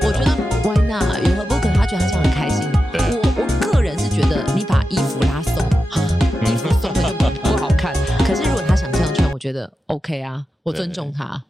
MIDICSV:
0, 0, Header, 1, 7, 480
1, 0, Start_track
1, 0, Tempo, 495868
1, 1694, Time_signature, 4, 2, 24, 8
1, 9030, End_track
2, 0, Start_track
2, 0, Title_t, "Flute"
2, 0, Program_c, 0, 73
2, 0, Note_on_c, 0, 73, 97
2, 259, Note_on_c, 0, 77, 106
2, 273, Note_off_c, 0, 73, 0
2, 728, Note_off_c, 0, 77, 0
2, 734, Note_on_c, 0, 75, 99
2, 976, Note_on_c, 0, 73, 103
2, 991, Note_off_c, 0, 75, 0
2, 1447, Note_off_c, 0, 73, 0
2, 1453, Note_on_c, 0, 78, 118
2, 3335, Note_off_c, 0, 78, 0
2, 7451, Note_on_c, 0, 73, 98
2, 7899, Note_off_c, 0, 73, 0
2, 7930, Note_on_c, 0, 77, 100
2, 8169, Note_on_c, 0, 73, 103
2, 8183, Note_off_c, 0, 77, 0
2, 8641, Note_on_c, 0, 75, 98
2, 8656, Note_off_c, 0, 73, 0
2, 8882, Note_on_c, 0, 73, 102
2, 8896, Note_off_c, 0, 75, 0
2, 9030, Note_off_c, 0, 73, 0
2, 9030, End_track
3, 0, Start_track
3, 0, Title_t, "String machine"
3, 0, Program_c, 1, 50
3, 0, Note_on_c, 1, 68, 87
3, 0, Note_on_c, 1, 80, 88
3, 3599, Note_off_c, 1, 68, 0
3, 3601, Note_off_c, 1, 80, 0
3, 3611, Note_on_c, 1, 68, 90
3, 3612, Note_on_c, 1, 80, 87
3, 9030, Note_off_c, 1, 68, 0
3, 9030, Note_off_c, 1, 80, 0
3, 9030, End_track
4, 0, Start_track
4, 0, Title_t, "Clean electric guitar"
4, 0, Program_c, 2, 27
4, 12, Note_on_c, 2, 66, 77
4, 75, Note_off_c, 2, 66, 0
4, 251, Note_on_c, 2, 70, 108
4, 314, Note_off_c, 2, 70, 0
4, 493, Note_on_c, 2, 70, 81
4, 555, Note_off_c, 2, 70, 0
4, 734, Note_on_c, 2, 75, 86
4, 771, Note_off_c, 2, 75, 0
4, 977, Note_on_c, 2, 66, 73
4, 1037, Note_off_c, 2, 66, 0
4, 1216, Note_on_c, 2, 66, 85
4, 1307, Note_off_c, 2, 66, 0
4, 1456, Note_on_c, 2, 70, 76
4, 1517, Note_off_c, 2, 70, 0
4, 1695, Note_on_c, 2, 56, 82
4, 1731, Note_off_c, 2, 56, 0
4, 1934, Note_on_c, 2, 60, 74
4, 1995, Note_off_c, 2, 60, 0
4, 2174, Note_on_c, 2, 63, 102
4, 2235, Note_off_c, 2, 63, 0
4, 2415, Note_on_c, 2, 63, 76
4, 2476, Note_off_c, 2, 63, 0
4, 2657, Note_on_c, 2, 68, 80
4, 2692, Note_off_c, 2, 68, 0
4, 2893, Note_on_c, 2, 68, 103
4, 2955, Note_off_c, 2, 68, 0
4, 3133, Note_on_c, 2, 68, 79
4, 3195, Note_off_c, 2, 68, 0
4, 3257, Note_on_c, 2, 63, 78
4, 3315, Note_off_c, 2, 63, 0
4, 3373, Note_on_c, 2, 56, 80
4, 3435, Note_off_c, 2, 56, 0
4, 3612, Note_on_c, 2, 61, 84
4, 3650, Note_off_c, 2, 61, 0
4, 3852, Note_on_c, 2, 65, 77
4, 3915, Note_off_c, 2, 65, 0
4, 4091, Note_on_c, 2, 68, 100
4, 4154, Note_off_c, 2, 68, 0
4, 4333, Note_on_c, 2, 68, 76
4, 4395, Note_off_c, 2, 68, 0
4, 4571, Note_on_c, 2, 73, 84
4, 4610, Note_off_c, 2, 73, 0
4, 4811, Note_on_c, 2, 65, 73
4, 4874, Note_off_c, 2, 65, 0
4, 5049, Note_on_c, 2, 65, 80
4, 5144, Note_off_c, 2, 65, 0
4, 5292, Note_on_c, 2, 65, 81
4, 5354, Note_off_c, 2, 65, 0
4, 5531, Note_on_c, 2, 58, 83
4, 5570, Note_off_c, 2, 58, 0
4, 5770, Note_on_c, 2, 61, 79
4, 5834, Note_off_c, 2, 61, 0
4, 6010, Note_on_c, 2, 65, 102
4, 6074, Note_off_c, 2, 65, 0
4, 6248, Note_on_c, 2, 65, 77
4, 6313, Note_off_c, 2, 65, 0
4, 6492, Note_on_c, 2, 70, 80
4, 6530, Note_off_c, 2, 70, 0
4, 6734, Note_on_c, 2, 61, 79
4, 6795, Note_off_c, 2, 61, 0
4, 6976, Note_on_c, 2, 61, 82
4, 7067, Note_off_c, 2, 61, 0
4, 7214, Note_on_c, 2, 65, 80
4, 7276, Note_off_c, 2, 65, 0
4, 7456, Note_on_c, 2, 63, 83
4, 7492, Note_off_c, 2, 63, 0
4, 7692, Note_on_c, 2, 66, 75
4, 7755, Note_off_c, 2, 66, 0
4, 7931, Note_on_c, 2, 70, 104
4, 7994, Note_off_c, 2, 70, 0
4, 8173, Note_on_c, 2, 70, 80
4, 8235, Note_off_c, 2, 70, 0
4, 8411, Note_on_c, 2, 75, 85
4, 8450, Note_off_c, 2, 75, 0
4, 8654, Note_on_c, 2, 66, 78
4, 8715, Note_off_c, 2, 66, 0
4, 8892, Note_on_c, 2, 66, 83
4, 8985, Note_off_c, 2, 66, 0
4, 9030, End_track
5, 0, Start_track
5, 0, Title_t, "Grand piano"
5, 0, Program_c, 3, 0
5, 370, Note_on_c, 3, 56, 95
5, 372, Note_on_c, 3, 61, 86
5, 378, Note_on_c, 3, 65, 90
5, 381, Note_on_c, 3, 66, 107
5, 497, Note_off_c, 3, 56, 0
5, 497, Note_off_c, 3, 61, 0
5, 501, Note_off_c, 3, 65, 0
5, 502, Note_off_c, 3, 66, 0
5, 972, Note_on_c, 3, 56, 79
5, 977, Note_on_c, 3, 61, 69
5, 979, Note_on_c, 3, 65, 74
5, 982, Note_on_c, 3, 66, 87
5, 1176, Note_off_c, 3, 56, 0
5, 1178, Note_off_c, 3, 61, 0
5, 1179, Note_off_c, 3, 65, 0
5, 1181, Note_off_c, 3, 66, 0
5, 2284, Note_on_c, 3, 58, 78
5, 2290, Note_on_c, 3, 60, 75
5, 2296, Note_on_c, 3, 63, 74
5, 2302, Note_on_c, 3, 66, 85
5, 3226, Note_off_c, 3, 58, 0
5, 3229, Note_off_c, 3, 60, 0
5, 3232, Note_off_c, 3, 63, 0
5, 3235, Note_off_c, 3, 66, 0
5, 3254, Note_on_c, 3, 58, 89
5, 3258, Note_on_c, 3, 60, 80
5, 3260, Note_on_c, 3, 63, 77
5, 3263, Note_on_c, 3, 65, 96
5, 3466, Note_off_c, 3, 58, 0
5, 3468, Note_off_c, 3, 60, 0
5, 3469, Note_off_c, 3, 63, 0
5, 3471, Note_off_c, 3, 65, 0
5, 3488, Note_on_c, 3, 56, 73
5, 3495, Note_on_c, 3, 72, 71
5, 3500, Note_on_c, 3, 63, 71
5, 3507, Note_on_c, 3, 68, 88
5, 4183, Note_off_c, 3, 56, 0
5, 4187, Note_off_c, 3, 72, 0
5, 4189, Note_off_c, 3, 63, 0
5, 4193, Note_off_c, 3, 68, 0
5, 4212, Note_on_c, 3, 56, 100
5, 4214, Note_on_c, 3, 60, 91
5, 4217, Note_on_c, 3, 63, 90
5, 4222, Note_on_c, 3, 65, 104
5, 4338, Note_off_c, 3, 56, 0
5, 4338, Note_off_c, 3, 60, 0
5, 4340, Note_off_c, 3, 63, 0
5, 4342, Note_off_c, 3, 65, 0
5, 4805, Note_on_c, 3, 56, 74
5, 4809, Note_on_c, 3, 60, 70
5, 4810, Note_on_c, 3, 63, 68
5, 4815, Note_on_c, 3, 70, 87
5, 5012, Note_off_c, 3, 56, 0
5, 5014, Note_off_c, 3, 60, 0
5, 5015, Note_off_c, 3, 63, 0
5, 5017, Note_off_c, 3, 70, 0
5, 6125, Note_on_c, 3, 56, 76
5, 6131, Note_on_c, 3, 72, 70
5, 6137, Note_on_c, 3, 61, 71
5, 6143, Note_on_c, 3, 65, 85
5, 7180, Note_off_c, 3, 56, 0
5, 7183, Note_off_c, 3, 72, 0
5, 7186, Note_off_c, 3, 61, 0
5, 7189, Note_off_c, 3, 65, 0
5, 7209, Note_on_c, 3, 56, 81
5, 7209, Note_on_c, 3, 60, 74
5, 7214, Note_on_c, 3, 61, 72
5, 7218, Note_on_c, 3, 65, 89
5, 7341, Note_off_c, 3, 56, 0
5, 7341, Note_off_c, 3, 60, 0
5, 7343, Note_off_c, 3, 61, 0
5, 7345, Note_off_c, 3, 65, 0
5, 8046, Note_on_c, 3, 56, 97
5, 8050, Note_on_c, 3, 61, 91
5, 8052, Note_on_c, 3, 65, 85
5, 8058, Note_on_c, 3, 66, 111
5, 8174, Note_off_c, 3, 56, 0
5, 8176, Note_off_c, 3, 61, 0
5, 8177, Note_off_c, 3, 65, 0
5, 8180, Note_off_c, 3, 66, 0
5, 8645, Note_on_c, 3, 56, 77
5, 8650, Note_on_c, 3, 61, 75
5, 8653, Note_on_c, 3, 65, 72
5, 8655, Note_on_c, 3, 66, 84
5, 8852, Note_off_c, 3, 56, 0
5, 8855, Note_off_c, 3, 61, 0
5, 8856, Note_off_c, 3, 65, 0
5, 8857, Note_off_c, 3, 66, 0
5, 9030, End_track
6, 0, Start_track
6, 0, Title_t, "Fingered electric bass"
6, 0, Program_c, 4, 33
6, 15, Note_on_c, 4, 37, 105
6, 97, Note_off_c, 4, 37, 0
6, 142, Note_on_c, 4, 34, 91
6, 217, Note_off_c, 4, 34, 0
6, 498, Note_on_c, 4, 34, 105
6, 578, Note_off_c, 4, 34, 0
6, 735, Note_on_c, 4, 37, 98
6, 817, Note_off_c, 4, 37, 0
6, 976, Note_on_c, 4, 34, 92
6, 1057, Note_off_c, 4, 34, 0
6, 1454, Note_on_c, 4, 34, 92
6, 1537, Note_off_c, 4, 34, 0
6, 1579, Note_on_c, 4, 39, 95
6, 1656, Note_off_c, 4, 39, 0
6, 1694, Note_on_c, 4, 32, 96
6, 1776, Note_off_c, 4, 32, 0
6, 1936, Note_on_c, 4, 42, 101
6, 2018, Note_off_c, 4, 42, 0
6, 2060, Note_on_c, 4, 39, 91
6, 2136, Note_off_c, 4, 39, 0
6, 2418, Note_on_c, 4, 44, 99
6, 2499, Note_off_c, 4, 44, 0
6, 2893, Note_on_c, 4, 32, 86
6, 2976, Note_off_c, 4, 32, 0
6, 3374, Note_on_c, 4, 36, 80
6, 3457, Note_off_c, 4, 36, 0
6, 3614, Note_on_c, 4, 37, 95
6, 3696, Note_off_c, 4, 37, 0
6, 3855, Note_on_c, 4, 44, 103
6, 3937, Note_off_c, 4, 44, 0
6, 3979, Note_on_c, 4, 44, 94
6, 4056, Note_off_c, 4, 44, 0
6, 4332, Note_on_c, 4, 49, 106
6, 4415, Note_off_c, 4, 49, 0
6, 4573, Note_on_c, 4, 44, 95
6, 4656, Note_off_c, 4, 44, 0
6, 4810, Note_on_c, 4, 49, 93
6, 4894, Note_off_c, 4, 49, 0
6, 5293, Note_on_c, 4, 34, 96
6, 5376, Note_off_c, 4, 34, 0
6, 5416, Note_on_c, 4, 34, 98
6, 5495, Note_off_c, 4, 34, 0
6, 5534, Note_on_c, 4, 34, 94
6, 5616, Note_off_c, 4, 34, 0
6, 5774, Note_on_c, 4, 44, 103
6, 5856, Note_off_c, 4, 44, 0
6, 5899, Note_on_c, 4, 41, 96
6, 5976, Note_off_c, 4, 41, 0
6, 6257, Note_on_c, 4, 46, 102
6, 6338, Note_off_c, 4, 46, 0
6, 6733, Note_on_c, 4, 34, 95
6, 6816, Note_off_c, 4, 34, 0
6, 7215, Note_on_c, 4, 37, 80
6, 7297, Note_off_c, 4, 37, 0
6, 7454, Note_on_c, 4, 39, 104
6, 7537, Note_off_c, 4, 39, 0
6, 7695, Note_on_c, 4, 37, 105
6, 7777, Note_off_c, 4, 37, 0
6, 7820, Note_on_c, 4, 34, 94
6, 7896, Note_off_c, 4, 34, 0
6, 8178, Note_on_c, 4, 34, 105
6, 8258, Note_off_c, 4, 34, 0
6, 8414, Note_on_c, 4, 37, 96
6, 8496, Note_off_c, 4, 37, 0
6, 8656, Note_on_c, 4, 34, 96
6, 8738, Note_off_c, 4, 34, 0
6, 9030, End_track
7, 0, Start_track
7, 0, Title_t, "Drums"
7, 14, Note_on_c, 9, 46, 103
7, 15, Note_on_c, 9, 82, 76
7, 111, Note_off_c, 9, 46, 0
7, 111, Note_off_c, 9, 82, 0
7, 138, Note_on_c, 9, 42, 62
7, 139, Note_on_c, 9, 82, 42
7, 235, Note_off_c, 9, 42, 0
7, 236, Note_off_c, 9, 82, 0
7, 253, Note_on_c, 9, 36, 110
7, 253, Note_on_c, 9, 38, 123
7, 254, Note_on_c, 9, 37, 74
7, 254, Note_on_c, 9, 42, 53
7, 255, Note_on_c, 9, 82, 32
7, 349, Note_off_c, 9, 36, 0
7, 350, Note_off_c, 9, 38, 0
7, 351, Note_off_c, 9, 37, 0
7, 351, Note_off_c, 9, 42, 0
7, 352, Note_off_c, 9, 82, 0
7, 495, Note_on_c, 9, 46, 100
7, 496, Note_on_c, 9, 82, 76
7, 592, Note_off_c, 9, 46, 0
7, 592, Note_off_c, 9, 82, 0
7, 616, Note_on_c, 9, 42, 68
7, 617, Note_on_c, 9, 82, 45
7, 713, Note_off_c, 9, 42, 0
7, 714, Note_off_c, 9, 82, 0
7, 733, Note_on_c, 9, 36, 127
7, 735, Note_on_c, 9, 42, 51
7, 736, Note_on_c, 9, 82, 31
7, 830, Note_off_c, 9, 36, 0
7, 832, Note_off_c, 9, 42, 0
7, 833, Note_off_c, 9, 82, 0
7, 975, Note_on_c, 9, 37, 79
7, 975, Note_on_c, 9, 46, 110
7, 976, Note_on_c, 9, 82, 73
7, 1072, Note_off_c, 9, 37, 0
7, 1072, Note_off_c, 9, 46, 0
7, 1073, Note_off_c, 9, 82, 0
7, 1097, Note_on_c, 9, 42, 64
7, 1098, Note_on_c, 9, 82, 45
7, 1194, Note_off_c, 9, 42, 0
7, 1195, Note_off_c, 9, 82, 0
7, 1212, Note_on_c, 9, 38, 125
7, 1213, Note_on_c, 9, 36, 114
7, 1213, Note_on_c, 9, 42, 52
7, 1214, Note_on_c, 9, 82, 31
7, 1309, Note_off_c, 9, 38, 0
7, 1310, Note_off_c, 9, 36, 0
7, 1310, Note_off_c, 9, 42, 0
7, 1311, Note_off_c, 9, 82, 0
7, 1453, Note_on_c, 9, 46, 95
7, 1453, Note_on_c, 9, 82, 71
7, 1549, Note_off_c, 9, 46, 0
7, 1550, Note_off_c, 9, 82, 0
7, 1575, Note_on_c, 9, 37, 85
7, 1575, Note_on_c, 9, 42, 64
7, 1576, Note_on_c, 9, 82, 46
7, 1672, Note_off_c, 9, 37, 0
7, 1672, Note_off_c, 9, 42, 0
7, 1672, Note_off_c, 9, 82, 0
7, 1692, Note_on_c, 9, 36, 125
7, 1694, Note_on_c, 9, 42, 46
7, 1695, Note_on_c, 9, 82, 33
7, 1789, Note_off_c, 9, 36, 0
7, 1791, Note_off_c, 9, 42, 0
7, 1791, Note_off_c, 9, 82, 0
7, 1935, Note_on_c, 9, 46, 106
7, 1936, Note_on_c, 9, 82, 74
7, 2032, Note_off_c, 9, 46, 0
7, 2033, Note_off_c, 9, 82, 0
7, 2057, Note_on_c, 9, 42, 64
7, 2058, Note_on_c, 9, 82, 43
7, 2154, Note_off_c, 9, 42, 0
7, 2155, Note_off_c, 9, 82, 0
7, 2172, Note_on_c, 9, 36, 111
7, 2173, Note_on_c, 9, 38, 114
7, 2174, Note_on_c, 9, 37, 79
7, 2174, Note_on_c, 9, 42, 52
7, 2175, Note_on_c, 9, 82, 32
7, 2269, Note_off_c, 9, 36, 0
7, 2270, Note_off_c, 9, 38, 0
7, 2271, Note_off_c, 9, 37, 0
7, 2271, Note_off_c, 9, 42, 0
7, 2272, Note_off_c, 9, 82, 0
7, 2414, Note_on_c, 9, 46, 100
7, 2415, Note_on_c, 9, 82, 76
7, 2511, Note_off_c, 9, 46, 0
7, 2512, Note_off_c, 9, 82, 0
7, 2538, Note_on_c, 9, 42, 64
7, 2539, Note_on_c, 9, 82, 46
7, 2635, Note_off_c, 9, 42, 0
7, 2636, Note_off_c, 9, 82, 0
7, 2653, Note_on_c, 9, 36, 123
7, 2655, Note_on_c, 9, 42, 48
7, 2656, Note_on_c, 9, 82, 30
7, 2750, Note_off_c, 9, 36, 0
7, 2752, Note_off_c, 9, 42, 0
7, 2753, Note_off_c, 9, 82, 0
7, 2893, Note_on_c, 9, 38, 64
7, 2894, Note_on_c, 9, 46, 112
7, 2895, Note_on_c, 9, 82, 80
7, 2990, Note_off_c, 9, 38, 0
7, 2991, Note_off_c, 9, 46, 0
7, 2992, Note_off_c, 9, 82, 0
7, 3018, Note_on_c, 9, 42, 66
7, 3019, Note_on_c, 9, 82, 46
7, 3115, Note_off_c, 9, 42, 0
7, 3116, Note_off_c, 9, 82, 0
7, 3133, Note_on_c, 9, 36, 110
7, 3135, Note_on_c, 9, 38, 117
7, 3135, Note_on_c, 9, 42, 50
7, 3136, Note_on_c, 9, 82, 31
7, 3229, Note_off_c, 9, 36, 0
7, 3231, Note_off_c, 9, 38, 0
7, 3232, Note_off_c, 9, 42, 0
7, 3233, Note_off_c, 9, 82, 0
7, 3377, Note_on_c, 9, 46, 91
7, 3378, Note_on_c, 9, 82, 74
7, 3473, Note_off_c, 9, 46, 0
7, 3474, Note_off_c, 9, 82, 0
7, 3499, Note_on_c, 9, 37, 88
7, 3499, Note_on_c, 9, 42, 66
7, 3500, Note_on_c, 9, 82, 45
7, 3596, Note_off_c, 9, 37, 0
7, 3596, Note_off_c, 9, 42, 0
7, 3597, Note_off_c, 9, 82, 0
7, 3613, Note_on_c, 9, 36, 116
7, 3617, Note_on_c, 9, 42, 48
7, 3618, Note_on_c, 9, 82, 35
7, 3709, Note_off_c, 9, 36, 0
7, 3714, Note_off_c, 9, 42, 0
7, 3715, Note_off_c, 9, 82, 0
7, 3856, Note_on_c, 9, 46, 105
7, 3857, Note_on_c, 9, 82, 78
7, 3953, Note_off_c, 9, 46, 0
7, 3954, Note_off_c, 9, 82, 0
7, 3979, Note_on_c, 9, 42, 63
7, 3980, Note_on_c, 9, 82, 44
7, 4076, Note_off_c, 9, 42, 0
7, 4077, Note_off_c, 9, 82, 0
7, 4092, Note_on_c, 9, 36, 107
7, 4094, Note_on_c, 9, 37, 85
7, 4094, Note_on_c, 9, 38, 117
7, 4094, Note_on_c, 9, 42, 50
7, 4095, Note_on_c, 9, 82, 34
7, 4189, Note_off_c, 9, 36, 0
7, 4190, Note_off_c, 9, 38, 0
7, 4191, Note_off_c, 9, 37, 0
7, 4191, Note_off_c, 9, 42, 0
7, 4192, Note_off_c, 9, 82, 0
7, 4334, Note_on_c, 9, 46, 89
7, 4334, Note_on_c, 9, 82, 81
7, 4430, Note_off_c, 9, 46, 0
7, 4431, Note_off_c, 9, 82, 0
7, 4456, Note_on_c, 9, 42, 64
7, 4457, Note_on_c, 9, 82, 46
7, 4553, Note_off_c, 9, 42, 0
7, 4554, Note_off_c, 9, 82, 0
7, 4573, Note_on_c, 9, 36, 122
7, 4573, Note_on_c, 9, 42, 49
7, 4574, Note_on_c, 9, 82, 32
7, 4669, Note_off_c, 9, 36, 0
7, 4670, Note_off_c, 9, 42, 0
7, 4670, Note_off_c, 9, 82, 0
7, 4812, Note_on_c, 9, 37, 86
7, 4812, Note_on_c, 9, 46, 106
7, 4813, Note_on_c, 9, 82, 79
7, 4909, Note_off_c, 9, 37, 0
7, 4909, Note_off_c, 9, 46, 0
7, 4909, Note_off_c, 9, 82, 0
7, 4937, Note_on_c, 9, 42, 67
7, 4937, Note_on_c, 9, 82, 47
7, 5033, Note_off_c, 9, 42, 0
7, 5034, Note_off_c, 9, 82, 0
7, 5053, Note_on_c, 9, 36, 103
7, 5053, Note_on_c, 9, 38, 109
7, 5054, Note_on_c, 9, 42, 49
7, 5054, Note_on_c, 9, 82, 34
7, 5150, Note_off_c, 9, 36, 0
7, 5150, Note_off_c, 9, 38, 0
7, 5150, Note_off_c, 9, 42, 0
7, 5151, Note_off_c, 9, 82, 0
7, 5293, Note_on_c, 9, 46, 91
7, 5293, Note_on_c, 9, 82, 76
7, 5389, Note_off_c, 9, 46, 0
7, 5390, Note_off_c, 9, 82, 0
7, 5417, Note_on_c, 9, 37, 91
7, 5417, Note_on_c, 9, 42, 65
7, 5418, Note_on_c, 9, 82, 49
7, 5514, Note_off_c, 9, 37, 0
7, 5514, Note_off_c, 9, 42, 0
7, 5514, Note_off_c, 9, 82, 0
7, 5533, Note_on_c, 9, 36, 116
7, 5533, Note_on_c, 9, 42, 53
7, 5533, Note_on_c, 9, 82, 34
7, 5629, Note_off_c, 9, 36, 0
7, 5629, Note_off_c, 9, 42, 0
7, 5630, Note_off_c, 9, 82, 0
7, 5772, Note_on_c, 9, 46, 99
7, 5773, Note_on_c, 9, 82, 79
7, 5869, Note_off_c, 9, 46, 0
7, 5870, Note_off_c, 9, 82, 0
7, 5894, Note_on_c, 9, 42, 68
7, 5895, Note_on_c, 9, 82, 48
7, 5991, Note_off_c, 9, 42, 0
7, 5991, Note_off_c, 9, 82, 0
7, 6008, Note_on_c, 9, 38, 111
7, 6009, Note_on_c, 9, 37, 77
7, 6009, Note_on_c, 9, 42, 52
7, 6010, Note_on_c, 9, 82, 36
7, 6013, Note_on_c, 9, 36, 101
7, 6105, Note_off_c, 9, 38, 0
7, 6106, Note_off_c, 9, 37, 0
7, 6106, Note_off_c, 9, 42, 0
7, 6107, Note_off_c, 9, 82, 0
7, 6109, Note_off_c, 9, 36, 0
7, 6249, Note_on_c, 9, 46, 89
7, 6250, Note_on_c, 9, 82, 84
7, 6346, Note_off_c, 9, 46, 0
7, 6346, Note_off_c, 9, 82, 0
7, 6373, Note_on_c, 9, 42, 66
7, 6373, Note_on_c, 9, 82, 48
7, 6469, Note_off_c, 9, 42, 0
7, 6470, Note_off_c, 9, 82, 0
7, 6489, Note_on_c, 9, 42, 50
7, 6490, Note_on_c, 9, 82, 34
7, 6493, Note_on_c, 9, 36, 116
7, 6586, Note_off_c, 9, 42, 0
7, 6587, Note_off_c, 9, 82, 0
7, 6590, Note_off_c, 9, 36, 0
7, 6728, Note_on_c, 9, 38, 61
7, 6728, Note_on_c, 9, 46, 102
7, 6729, Note_on_c, 9, 82, 84
7, 6824, Note_off_c, 9, 38, 0
7, 6825, Note_off_c, 9, 46, 0
7, 6826, Note_off_c, 9, 82, 0
7, 6852, Note_on_c, 9, 42, 66
7, 6853, Note_on_c, 9, 82, 48
7, 6949, Note_off_c, 9, 42, 0
7, 6950, Note_off_c, 9, 82, 0
7, 6970, Note_on_c, 9, 38, 110
7, 6971, Note_on_c, 9, 42, 55
7, 6972, Note_on_c, 9, 82, 35
7, 6973, Note_on_c, 9, 36, 106
7, 7067, Note_off_c, 9, 38, 0
7, 7067, Note_off_c, 9, 42, 0
7, 7068, Note_off_c, 9, 82, 0
7, 7069, Note_off_c, 9, 36, 0
7, 7210, Note_on_c, 9, 46, 91
7, 7211, Note_on_c, 9, 82, 80
7, 7307, Note_off_c, 9, 46, 0
7, 7308, Note_off_c, 9, 82, 0
7, 7333, Note_on_c, 9, 37, 95
7, 7333, Note_on_c, 9, 42, 68
7, 7334, Note_on_c, 9, 82, 48
7, 7430, Note_off_c, 9, 37, 0
7, 7430, Note_off_c, 9, 42, 0
7, 7431, Note_off_c, 9, 82, 0
7, 7452, Note_on_c, 9, 36, 118
7, 7452, Note_on_c, 9, 42, 52
7, 7453, Note_on_c, 9, 82, 36
7, 7549, Note_off_c, 9, 36, 0
7, 7549, Note_off_c, 9, 42, 0
7, 7550, Note_off_c, 9, 82, 0
7, 7691, Note_on_c, 9, 46, 100
7, 7692, Note_on_c, 9, 82, 86
7, 7788, Note_off_c, 9, 46, 0
7, 7789, Note_off_c, 9, 82, 0
7, 7814, Note_on_c, 9, 42, 69
7, 7814, Note_on_c, 9, 82, 49
7, 7910, Note_off_c, 9, 42, 0
7, 7911, Note_off_c, 9, 82, 0
7, 7932, Note_on_c, 9, 38, 115
7, 7933, Note_on_c, 9, 36, 98
7, 7933, Note_on_c, 9, 37, 81
7, 7933, Note_on_c, 9, 42, 54
7, 7934, Note_on_c, 9, 82, 35
7, 8029, Note_off_c, 9, 36, 0
7, 8029, Note_off_c, 9, 38, 0
7, 8030, Note_off_c, 9, 37, 0
7, 8030, Note_off_c, 9, 42, 0
7, 8030, Note_off_c, 9, 82, 0
7, 8173, Note_on_c, 9, 46, 89
7, 8174, Note_on_c, 9, 82, 82
7, 8270, Note_off_c, 9, 46, 0
7, 8270, Note_off_c, 9, 82, 0
7, 8295, Note_on_c, 9, 42, 73
7, 8296, Note_on_c, 9, 82, 50
7, 8392, Note_off_c, 9, 42, 0
7, 8392, Note_off_c, 9, 82, 0
7, 8410, Note_on_c, 9, 42, 51
7, 8411, Note_on_c, 9, 82, 35
7, 8412, Note_on_c, 9, 36, 110
7, 8507, Note_off_c, 9, 42, 0
7, 8508, Note_off_c, 9, 82, 0
7, 8509, Note_off_c, 9, 36, 0
7, 8650, Note_on_c, 9, 37, 82
7, 8650, Note_on_c, 9, 46, 102
7, 8650, Note_on_c, 9, 82, 83
7, 8746, Note_off_c, 9, 37, 0
7, 8746, Note_off_c, 9, 46, 0
7, 8747, Note_off_c, 9, 82, 0
7, 8775, Note_on_c, 9, 42, 74
7, 8775, Note_on_c, 9, 82, 47
7, 8871, Note_off_c, 9, 42, 0
7, 8872, Note_off_c, 9, 82, 0
7, 8891, Note_on_c, 9, 38, 113
7, 8892, Note_on_c, 9, 42, 56
7, 8893, Note_on_c, 9, 36, 103
7, 8893, Note_on_c, 9, 82, 35
7, 8988, Note_off_c, 9, 38, 0
7, 8989, Note_off_c, 9, 42, 0
7, 8989, Note_off_c, 9, 82, 0
7, 8990, Note_off_c, 9, 36, 0
7, 9030, End_track
0, 0, End_of_file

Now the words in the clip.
我觉得 Why not？有何不可？他觉得他这样很开心。对我我个人是觉得你把衣服拉松哈。衣服松了就不好看，可是如果他想这样穿，我觉得 OK 啊，我尊重他。